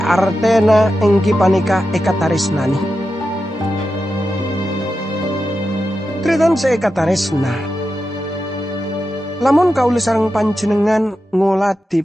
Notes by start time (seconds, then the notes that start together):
Already playing: G2 G3 A#3 D#4 G4 A#4 D#5
0.57 G2 G3 D4
1.32 A#3 G4 D5 C6
2.06 A#3 G4 D5 A#5
2.82 A#3 G4 D5
3.21 A5
3.58 G2 D#3 C5 G5
4.39 C4 G4 C5
4.81 D#5
5.21 C4 G4 D5
6.07 C4 G4 D5
6.51 G5
6.96 G2 D3 D4 D5 B5
7.05 G3
7.12 D4
7.18 G4
7.26 D5
7.32 G5